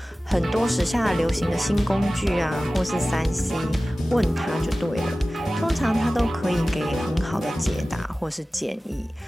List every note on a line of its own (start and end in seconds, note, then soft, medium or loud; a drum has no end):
0.30 0.50 B1 loud
0.30 0.48 B2 medium
0.30 0.49 B3 medium
0.30 0.49 D4 medium
0.30 0.49 A4 medium
0.30 muted clean electric guitar stroke soft
0.30 kick loud
0.30 closed hi-hat medium
0.30 muted conga soft
0.44 0.54 A3 medium
0.44 0.54 D4 medium
0.44 0.55 F#4 medium
0.44 0.56 A4 medium
0.55 0.90 B2 medium
0.55 0.70 A3 medium
0.55 0.90 B3 medium
0.55 0.69 D4 medium
0.55 0.91 D4 medium
0.55 0.68 F#4 medium
0.55 0.91 A4 loud
0.55 0.69 B4 medium
0.55 open hi-hat medium
0.55 high conga medium
0.69 0.78 B2 medium
0.69 muted clean electric guitar stroke soft
0.69 closed hi-hat soft
0.79 kick loud
0.79 snare loud
0.79 clap medium
0.79 closed hi-hat medium
0.93 muted clean electric guitar stroke medium
0.93 high conga medium
1.04 1.23 B1 medium
1.04 1.73 B2 medium
1.04 1.22 A3 medium
1.04 1.73 B3 medium
1.04 1.73 D4 medium
1.04 1.18 D4 medium
1.04 1.17 F#4 medium
1.04 1.73 A4 medium
1.04 1.17 A4 medium
1.04 open hi-hat medium
1.04 high conga medium
1.04 low conga medium
1.18 muted clean electric guitar stroke soft
1.18 closed hi-hat soft
1.29 muted clean electric guitar stroke soft
1.29 kick loud
1.29 closed hi-hat medium
1.29 low conga medium
1.42 1.51 F#2 medium
1.42 1.53 A3 medium
1.42 1.53 D4 medium
1.42 1.53 F#4 medium
1.42 1.55 A4 medium
1.54 1.71 A3 medium
1.54 1.66 D4 medium
1.54 1.65 F#4 medium
1.54 1.66 B4 medium
1.54 open hi-hat medium
1.54 muted conga soft
1.66 1.76 D2 medium
1.66 muted clean electric guitar stroke soft
1.66 closed hi-hat soft
1.66 high conga medium
1.77 2.03 B1 medium
1.77 muted clean electric guitar stroke soft
1.77 kick loud
1.77 snare loud
1.77 clap medium
1.77 closed hi-hat medium
1.77 muted conga soft
1.90 2.01 A3 soft
1.90 2.01 D4 medium
1.90 2.01 F#4 medium
1.90 2.02 A4 medium
2.02 2.27 A#1 medium
2.02 2.20 A3 medium
2.02 2.15 D4 medium
2.02 2.15 F#4 loud
2.02 2.14 A4 medium
2.02 open hi-hat medium
2.02 muted conga soft
2.02 high conga medium
2.02 low conga medium
2.15 muted clean electric guitar stroke soft
2.15 closed hi-hat soft
2.26 2.45 B1 loud
2.26 2.44 B2 medium
2.26 2.44 A3 medium
2.26 2.45 B3 medium
2.26 2.39 D4 medium
2.26 2.45 D4 medium
2.26 2.39 F#4 medium
2.26 2.45 A4 medium
2.26 2.39 B4 medium
2.26 kick loud
2.26 closed hi-hat medium
2.26 muted conga soft
2.40 muted clean electric guitar stroke soft
2.50 2.86 B2 medium
2.50 2.65 A3 medium
2.50 2.86 B3 medium
2.50 2.86 D4 medium
2.50 2.64 D4 medium
2.50 2.64 F#4 medium
2.50 2.86 A4 loud
2.50 2.64 A4 medium
2.50 open hi-hat medium
2.50 muted conga soft
2.50 high conga medium
2.65 2.74 B2 medium
2.65 2.75 A3 soft
2.65 2.75 D4 soft
2.65 2.76 F#4 medium
2.65 2.77 B4 medium
2.65 closed hi-hat soft
2.75 muted clean electric guitar stroke soft
2.75 kick loud
2.75 snare loud
2.75 clap loud
2.75 closed hi-hat medium
2.75 muted conga soft
2.88 3.00 A3 medium
2.88 3.00 D4 medium
2.88 3.01 F#4 medium
2.88 3.01 A4 medium
2.88 high conga medium
3.00 3.19 B1 medium
3.00 3.69 B2 medium
3.00 3.15 A3 medium
3.00 3.69 B3 medium
3.00 3.69 D4 medium
3.00 3.14 D4 medium
3.00 3.13 F#4 medium
3.00 3.69 A4 medium
3.00 3.13 A4 medium
3.00 open hi-hat medium
3.00 muted conga soft
3.00 high conga medium
3.00 low conga medium
3.14 muted clean electric guitar stroke soft
3.14 closed hi-hat soft
3.25 muted clean electric guitar stroke soft
3.25 kick medium
3.25 closed hi-hat medium
3.25 muted conga soft
3.25 low conga medium
3.39 3.47 F#2 medium
3.39 muted clean electric guitar stroke soft
3.49 3.70 A3 medium
3.49 3.63 D4 medium
3.49 3.62 F#4 medium
3.49 3.62 A4 medium
3.49 open hi-hat medium
3.49 muted conga soft
3.62 3.72 D2 medium
3.62 muted clean electric guitar stroke soft
3.62 closed hi-hat soft
3.62 high conga medium
3.73 3.92 B1 medium
3.73 muted clean electric guitar stroke soft
3.73 kick loud
3.73 snare loud
3.73 clap medium
3.73 closed hi-hat medium
3.73 muted conga soft
3.87 muted clean electric guitar stroke soft
3.97 4.24 D#2 medium
3.97 open hi-hat medium
3.97 muted conga soft
3.97 high conga medium
3.97 low conga medium
4.10 4.19 B2 medium
4.10 4.19 B3 medium
4.10 4.20 D4 medium
4.10 4.20 A4 medium
4.10 muted clean electric guitar stroke soft
4.10 closed hi-hat soft
4.22 4.42 E2 loud
4.22 4.40 E3 medium
4.22 4.41 D4 medium
4.22 4.41 F#4 medium
4.22 4.41 G#4 loud
4.22 muted clean electric guitar stroke soft
4.22 kick loud
4.22 closed hi-hat medium
4.22 muted conga soft
4.36 4.46 F#3 medium
4.36 4.47 B3 medium
4.36 4.47 D4 medium
4.36 4.48 G#4 medium
4.47 4.82 E3 medium
4.47 4.62 F#3 medium
4.47 4.60 B3 medium
4.47 4.82 D4 medium
4.47 4.59 D4 medium
4.47 4.82 F#4 medium
4.47 4.83 G#4 loud
4.47 4.60 B4 medium
4.47 open hi-hat medium
4.47 high conga medium
4.60 4.70 E3 loud
4.60 muted clean electric guitar stroke soft
4.60 closed hi-hat soft
4.71 kick loud
4.71 snare loud
4.71 clap medium
4.71 closed hi-hat medium
4.71 muted conga soft
4.84 muted clean electric guitar stroke soft
4.84 high conga medium
4.96 5.15 E2 medium
4.96 5.65 E3 medium
4.96 5.14 F#3 medium
4.96 5.10 B3 medium
4.96 5.65 D4 medium
4.96 5.10 D4 loud
4.96 5.65 F#4 medium
4.96 5.65 G#4 medium
4.96 5.09 G#4 medium
4.96 open hi-hat medium
4.96 high conga medium
4.96 low conga medium
5.10 muted clean electric guitar stroke soft
5.10 closed hi-hat soft
5.21 muted clean electric guitar stroke soft
5.21 kick medium
5.21 closed hi-hat medium
5.21 muted conga soft
5.21 low conga medium
5.35 5.44 F#3 medium
5.35 5.45 B3 medium
5.35 5.45 D4 medium
5.35 5.47 G#4 medium
5.45 5.64 G#2 medium
5.45 5.63 F#3 medium
5.45 5.59 B3 medium
5.45 5.58 D4 medium
5.45 5.59 B4 medium
5.45 open hi-hat medium
5.58 muted clean electric guitar stroke soft
5.58 closed hi-hat soft
5.58 high conga medium
5.69 5.88 E2 loud
5.69 muted clean electric guitar stroke soft
5.69 kick loud
5.69 snare loud
5.69 clap medium
5.69 closed hi-hat medium
5.83 5.93 F#3 medium
5.83 5.94 B3 medium
5.83 5.94 D4 medium
5.83 5.94 G#4 medium
5.94 6.13 D#2 medium
5.94 6.12 F#3 medium
5.94 6.07 B3 medium
5.94 6.07 D4 medium
5.94 6.07 G#4 medium
5.94 open hi-hat medium
5.94 high conga medium
5.94 low conga medium
6.07 muted clean electric guitar stroke soft
6.07 closed hi-hat soft
6.18 6.37 E2 loud
6.18 6.36 E3 medium
6.18 6.37 F#3 medium
6.18 6.32 B3 medium
6.18 6.36 D4 medium
6.18 6.31 D4 medium
6.18 6.37 F#4 medium
6.18 6.37 G#4 medium
6.18 6.31 B4 loud
6.18 kick loud
6.18 closed hi-hat medium
6.18 muted conga soft
6.32 muted clean electric guitar stroke soft
6.42 6.78 E3 medium
6.42 6.56 F#3 medium
6.42 6.56 B3 medium
6.42 6.78 D4 medium
6.42 6.56 D4 medium
6.42 6.78 F#4 medium
6.42 6.56 G#4 medium
6.42 6.78 B4 medium
6.42 open hi-hat medium
6.42 high conga medium
6.57 6.65 E3 medium
6.57 6.67 F#3 soft
6.57 6.67 B3 soft
6.57 6.68 D4 medium
6.57 6.69 B4 medium
6.57 closed hi-hat soft
6.67 muted clean electric guitar stroke soft
6.67 kick loud
6.67 snare loud
6.67 clap medium
6.67 closed hi-hat medium
6.67 muted conga soft
6.81 6.92 F#3 medium
6.81 6.92 B3 medium
6.81 6.92 D4 medium
6.81 6.93 G#4 medium
6.81 high conga medium
6.92 7.11 E2 medium
6.92 7.61 E3 medium
6.92 7.07 F#3 medium
6.92 7.05 B3 medium
6.92 7.61 D4 medium
6.92 7.05 D4 medium
6.92 7.61 F#4 medium
6.92 7.05 G#4 medium
6.92 7.61 B4 medium
6.92 open hi-hat medium
6.92 muted conga soft
6.92 high conga medium
6.92 low conga medium
7.06 muted clean electric guitar stroke soft
7.06 closed hi-hat soft
7.17 muted clean electric guitar stroke soft
7.17 kick medium
7.17 closed hi-hat medium
7.17 muted conga soft
7.17 low conga medium
7.30 7.39 G#2 medium
7.30 muted clean electric guitar stroke soft
7.41 7.59 F#3 medium
7.41 7.54 B3 medium
7.41 7.54 D4 medium
7.41 7.53 G#4 medium
7.41 open hi-hat medium
7.41 muted conga soft
7.54 7.64 E2 medium
7.54 muted clean electric guitar stroke soft
7.54 closed hi-hat soft
7.54 high conga medium
7.65 7.84 D2 medium
7.65 muted clean electric guitar stroke soft
7.65 kick loud
7.65 snare loud
7.65 clap medium
7.65 closed hi-hat medium
7.65 muted conga soft
7.79 muted clean electric guitar stroke soft
7.90 8.04 A#1 medium
7.90 open hi-hat medium
7.90 muted conga soft
7.90 high conga medium
7.90 low conga medium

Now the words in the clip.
很多时下流行的新工具啊，或是三 C，问他就对了。通常他都可以给很好的解答或是建议。